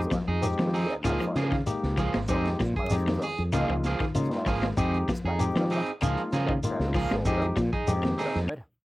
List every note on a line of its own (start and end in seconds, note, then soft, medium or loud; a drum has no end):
0.00 0.13 G#3 medium
0.00 0.13 C4 medium
0.00 0.13 D#4 medium
0.00 0.13 G4 medium
0.11 0.36 F3 medium
0.11 kick medium
0.11 snare medium
0.11 closed hi-hat soft
0.11 shekere soft
0.28 0.53 F2 medium
0.28 0.46 D#4 soft
0.28 0.46 G#4 medium
0.42 0.75 G#3 medium
0.42 0.75 C4 medium
0.42 0.75 D#4 medium
0.42 0.75 G4 loud
0.42 closed hi-hat medium
0.42 shekere medium
0.59 0.83 D#3 medium
0.59 0.84 F3 medium
0.59 snare medium
0.59 closed hi-hat soft
0.73 0.93 C4 medium
0.73 0.93 D#4 medium
0.73 0.93 G#4 medium
0.73 open hi-hat medium
0.73 shekere soft
0.90 closed hi-hat soft
1.04 1.18 C#2 medium
1.04 1.17 C#3 medium
1.04 1.24 F3 medium
1.04 1.38 G#3 medium
1.04 1.37 A#3 medium
1.04 1.24 A#3 medium
1.04 1.38 D#4 medium
1.04 1.24 F4 medium
1.04 1.38 F4 medium
1.04 1.24 G#4 medium
1.04 closed hi-hat medium
1.04 shekere medium
1.20 1.45 F3 medium
1.20 closed hi-hat soft
1.36 1.61 C#3 medium
1.36 1.55 F3 medium
1.36 1.55 A#3 medium
1.36 1.55 F4 medium
1.36 1.55 G#4 medium
1.36 snare soft
1.36 closed hi-hat medium
1.36 shekere soft
1.52 1.76 D#3 medium
1.52 kick medium
1.52 snare soft
1.66 1.99 G#3 medium
1.66 2.00 A#3 medium
1.66 1.99 D#4 medium
1.66 2.00 G4 medium
1.66 closed hi-hat medium
1.66 shekere medium
1.83 2.09 C#2 medium
1.83 snare soft
1.97 2.10 F3 medium
1.97 2.17 F3 medium
1.97 2.17 A#3 medium
1.97 2.17 F4 medium
1.97 2.18 G#4 medium
1.97 kick medium
1.97 snare soft
1.97 closed hi-hat medium
1.97 shekere soft
2.14 2.26 G#1 medium
2.14 2.26 G#3 medium
2.14 snare medium
2.14 closed hi-hat soft
2.28 2.54 F2 loud
2.28 2.61 G#3 medium
2.28 2.61 C4 medium
2.28 2.48 C4 medium
2.28 2.62 D#4 medium
2.28 2.48 D#4 medium
2.28 2.62 G4 loud
2.28 2.49 G#4 medium
2.28 kick medium
2.28 closed hi-hat medium
2.28 shekere medium
2.45 snare soft
2.45 closed hi-hat soft
2.60 2.73 A#2 medium
2.60 2.85 F3 medium
2.60 kick medium
2.60 snare medium
2.60 closed hi-hat medium
2.60 shekere soft
2.76 2.94 G#4 medium
2.76 kick medium
2.76 closed hi-hat soft
2.90 3.16 F2 medium
2.90 3.24 G#3 medium
2.90 3.24 C4 medium
2.90 3.24 D#4 medium
2.90 3.24 G4 medium
2.90 closed hi-hat medium
2.90 shekere medium
3.07 3.32 D#3 medium
3.07 snare medium
3.07 closed hi-hat soft
3.22 3.42 G#4 medium
3.22 muted clean electric guitar stroke medium
3.22 open hi-hat medium
3.22 shekere soft
3.38 3.50 F2 medium
3.38 closed hi-hat soft
3.53 3.66 C#2 medium
3.53 3.66 C#3 medium
3.53 3.73 F3 medium
3.53 3.86 G#3 medium
3.53 3.86 A#3 medium
3.53 3.73 A#3 medium
3.53 3.86 D#4 medium
3.53 3.86 F4 medium
3.53 3.73 F4 medium
3.53 3.73 G#4 medium
3.53 closed hi-hat medium
3.53 shekere medium
3.69 3.94 C#2 medium
3.69 3.94 F3 medium
3.84 4.04 F3 medium
3.84 4.04 A#3 medium
3.84 4.04 F4 medium
3.84 4.04 G#4 medium
3.84 snare soft
3.84 closed hi-hat medium
3.84 shekere soft
4.00 4.25 D#3 medium
4.00 muted fretless electric bass stroke soft
4.00 kick medium
4.00 snare soft
4.00 closed hi-hat soft
4.15 4.28 C#3 medium
4.15 4.48 G#3 medium
4.15 4.48 A#3 medium
4.15 4.48 D#4 medium
4.15 4.48 F4 medium
4.15 closed hi-hat medium
4.15 shekere medium
4.31 snare soft
4.31 closed hi-hat soft
4.46 4.72 G#1 medium
4.46 4.59 F3 medium
4.46 4.65 F3 medium
4.46 4.66 A#3 medium
4.46 4.66 F4 medium
4.46 4.66 G#4 medium
4.46 kick medium
4.46 open hi-hat medium
4.46 shekere soft
4.63 4.75 G#3 medium
4.63 snare medium
4.63 closed hi-hat soft
4.77 5.03 F2 medium
4.77 5.10 G#3 medium
4.77 5.10 C4 medium
4.77 4.97 C4 medium
4.77 5.10 D#4 medium
4.77 4.97 D#4 medium
4.77 5.10 G4 loud
4.77 4.97 G#4 medium
4.77 kick medium
4.77 closed hi-hat medium
4.77 shekere medium
4.94 closed hi-hat soft
5.08 5.33 F3 medium
5.08 kick medium
5.08 snare medium
5.08 closed hi-hat soft
5.08 shekere soft
5.25 5.50 F2 medium
5.25 5.43 D#4 soft
5.25 5.43 G#4 medium
5.39 5.72 G#3 medium
5.39 5.72 C4 medium
5.39 5.72 D#4 medium
5.39 5.73 G4 loud
5.39 closed hi-hat medium
5.39 shekere medium
5.55 5.81 D#3 medium
5.55 5.81 F3 medium
5.55 snare medium
5.55 closed hi-hat soft
5.70 5.90 C4 medium
5.70 5.90 D#4 medium
5.70 5.90 G#4 medium
5.70 open hi-hat medium
5.70 shekere soft
5.86 closed hi-hat soft
6.01 6.15 C#2 medium
6.01 6.15 C#3 medium
6.01 6.21 F3 medium
6.01 6.34 G#3 medium
6.01 6.35 A#3 medium
6.01 6.21 A#3 medium
6.01 6.35 D#4 medium
6.01 6.35 F4 medium
6.01 6.21 F4 medium
6.01 6.21 G#4 medium
6.01 closed hi-hat medium
6.01 shekere medium
6.18 closed hi-hat soft
6.32 6.58 C#3 medium
6.32 6.52 F3 medium
6.32 6.52 A#3 medium
6.32 6.52 F4 medium
6.32 6.52 G#4 medium
6.32 snare soft
6.32 closed hi-hat soft
6.32 shekere soft
6.49 6.73 D#3 medium
6.49 kick medium
6.63 6.97 G#3 medium
6.63 6.97 A#3 medium
6.63 6.97 D#4 medium
6.63 6.97 F4 medium
6.63 closed hi-hat medium
6.63 shekere medium
6.80 7.05 C#2 medium
6.80 snare soft
6.94 7.07 F3 medium
6.94 7.14 F3 medium
6.94 7.14 A#3 medium
6.94 7.14 F4 medium
6.94 7.14 G#4 medium
6.94 kick medium
6.94 closed hi-hat soft
6.94 shekere soft
7.11 7.23 G#1 medium
7.11 7.23 G#3 medium
7.11 snare medium
7.11 closed hi-hat soft
7.25 7.51 F2 loud
7.25 7.59 G#3 medium
7.25 7.45 C4 medium
7.25 7.59 C4 medium
7.25 7.45 D#4 medium
7.25 7.59 D#4 medium
7.25 7.59 G4 loud
7.25 7.45 G#4 medium
7.25 kick medium
7.25 closed hi-hat medium
7.25 shekere medium
7.42 closed hi-hat soft
7.56 7.70 A#2 loud
7.56 7.81 F3 medium
7.56 kick medium
7.56 snare medium
7.56 closed hi-hat soft
7.56 shekere soft
7.73 7.91 D#4 soft
7.73 7.91 G#4 medium
7.73 kick medium
7.73 closed hi-hat soft
7.87 8.13 F2 medium
7.87 8.20 G#3 medium
7.87 8.20 C4 medium
7.87 8.21 D#4 medium
7.87 8.21 G4 loud
7.87 closed hi-hat medium
7.87 shekere medium
8.03 8.28 D#3 medium
8.03 snare medium
8.03 closed hi-hat soft
8.18 8.38 C4 medium
8.18 8.38 D#4 medium
8.18 8.38 G#4 medium
8.18 snare soft
8.18 open hi-hat medium
8.18 shekere soft
8.35 8.47 F2 medium
8.35 snare soft
8.35 closed hi-hat soft